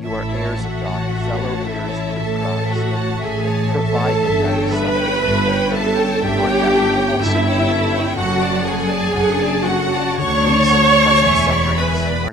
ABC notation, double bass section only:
X:1
M:4/4
L:1/8
Q:1/4=59
K:A
V:1 name="Double bass section" clef=bass
A,,,2 A,,,2 A,,,2 A,,,2 | =G,,,2 G,,,2 G,,,2 G,,,2 | F,,,2 F,,,2 D,,2 E,,,2 |]